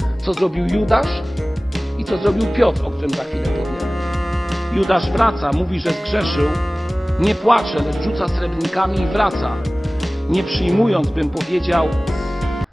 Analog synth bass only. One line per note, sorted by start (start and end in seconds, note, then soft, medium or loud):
0.01 0.29 A#1 medium
0.56 0.68 G#1 medium
0.71 0.99 G#1 medium
1.05 2.04 C#2 loud
2.11 2.17 C2 soft
2.28 2.79 C2 medium
2.77 3.05 D#2 medium
3.33 3.44 C#2 medium
3.46 3.74 G#1 medium
3.82 4.80 C#2 loud
4.86 4.93 C2 soft
5.04 5.44 C2 medium
5.53 5.81 D#2 medium
6.08 6.20 C#2 medium
6.24 7.35 D#2 loud
7.61 7.68 C2 soft
7.80 8.20 C2 medium
8.29 8.57 A#1 medium
8.84 8.96 C#2 medium
8.98 9.26 G#1 medium
9.34 10.32 C#2 loud
10.38 10.45 C#2 soft
10.56 10.68 C#2 medium
10.72 11.07 C#3 loud
11.05 11.33 C#2 medium
11.60 11.72 C#2 medium
11.76 11.90 C2 medium
11.93 12.06 C#2 medium
12.09 12.52 F#1 loud